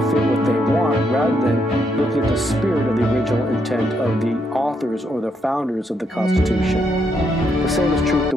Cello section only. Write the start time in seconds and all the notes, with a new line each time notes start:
0.16 A2
0.41 A2
0.67 A2
0.95 A2
1.20 A2
1.46 A2
1.71 A2
1.98 A2
2.23 A2
2.49 A2
2.76 A2
3.01 A2
3.26 A2
3.53 A2
3.79 A2
4.05 A2
6.12 F#3
7.15 E3
7.41 D3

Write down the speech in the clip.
fit what they want rather than looking at the spirit of the original intent of the authors or the founders of the Constitution. The same is true with the